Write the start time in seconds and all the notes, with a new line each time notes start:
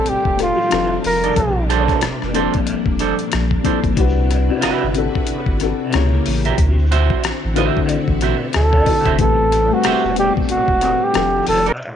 Already playing: A2 G3 A3 C4 G4 A4 C5 D5
0.06 E1 G4, closed hi-hat
0.25 E1, kick
0.37 A2 A3 C4 G4 A4, cross-stick, closed hi-hat
0.42 F4
0.70 F1 D#3 F3 C4 D4 D#4 F4 G4 A4, cross-stick, closed hi-hat
1.04 F1 A#4, open hi-hat
1.24 D#4 A4 D5, closed hi-hat
1.36 A#1 A#3 D4, kick, closed hi-hat
1.70 D4 A4 C5, cross-stick, closed hi-hat
1.88 kick, cross-stick, closed hi-hat
2.01 F1, muted clean electric guitar stroke, cross-stick, closed hi-hat
2.22 F1, cross-stick
2.33 A#2 F3 C4 D4 A4 C5, closed hi-hat
2.54 kick, closed hi-hat
2.67 F1, closed hi-hat
2.86 F1, kick
2.99 D4 A4 C5, cross-stick, closed hi-hat
3.19 closed hi-hat
3.32 A#1, cross-stick, closed hi-hat
3.51 kick
3.64 A#2 F3 C4 D4 E4 A4 C5, kick, closed hi-hat
3.84 G1, kick, closed hi-hat
3.95 C2 C3 C4 D4 E4 F#4 B4, kick, closed hi-hat
4.31 cross-stick, closed hi-hat
4.49 C3 C4 D4 E4 F#4 B4
4.61 G1 F#4 B4 E5, cross-stick, closed hi-hat
4.84 G1
4.95 C3 C4 D4 E4 F#4 A4, closed hi-hat
5.15 kick
5.27 G1, closed hi-hat
5.46 G1, kick
5.60 C3 C4 D4 E4 F#4 A4, cross-stick, closed hi-hat
5.91 C#2 C#3 A#3 E4 G4 C#5, cross-stick, closed hi-hat
6.26 A1, open hi-hat
6.45 G4 A#4 E5, closed hi-hat
6.57 D2 D3 C4 E4 F#4, kick, closed hi-hat
6.91 F#4 C5 E5, cross-stick, closed hi-hat
7.10 kick
7.24 A1, muted clean electric guitar stroke, cross-stick, closed hi-hat
7.45 A1
7.55 D3 A3 E4 F#4 C5 E5, closed hi-hat
7.77 kick
7.89 A1, closed hi-hat
8.08 A1, kick
8.21 F#4 C5 E5, cross-stick, closed hi-hat
8.53 D2 A4, cross-stick, closed hi-hat
8.73 kick
8.86 D3 A3 E4 F#4 A4, kick, open hi-hat
9.05 E1 F#4 C5 E5, kick, closed hi-hat
9.17 A1 A2 G3 A3 C4 G4 A4 B4, kick, closed hi-hat
9.52 cross-stick, closed hi-hat
9.70 A2 G3 A3 C4 F#4 B4
9.84 E1 G4 C5 E5, cross-stick, closed hi-hat
10.05 E1
10.16 A2 A3 B3 G4 D5, closed hi-hat
10.24 C4
10.37 kick
10.49 E1 F#4, closed hi-hat
10.68 E1, kick
10.81 A2 A3 C4 G4 B4, cross-stick, closed hi-hat
11.04 G4
11.13 F1 D#3 F3 C4 D4 D#4 G4 A4, cross-stick, closed hi-hat
11.47 F1 A4, open hi-hat
11.66 D#4 A4 A#4 D5, closed hi-hat